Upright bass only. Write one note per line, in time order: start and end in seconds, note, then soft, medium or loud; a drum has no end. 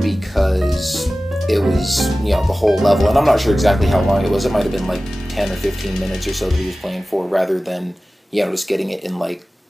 0.00 0.21 F#2 medium
0.25 muted upright bass stroke soft
0.37 0.69 C#2 medium
0.71 1.03 D#2 medium
1.06 1.71 F2 medium
1.75 2.40 C2 medium
2.43 3.09 F2 medium
3.13 3.78 C2 medium
3.81 6.52 F1 medium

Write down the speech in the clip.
because it was you know the whole level, and I'm not sure exactly how long it was. It might have been like ten or fifteen minutes or so that he was playing for, rather than you know just getting it in like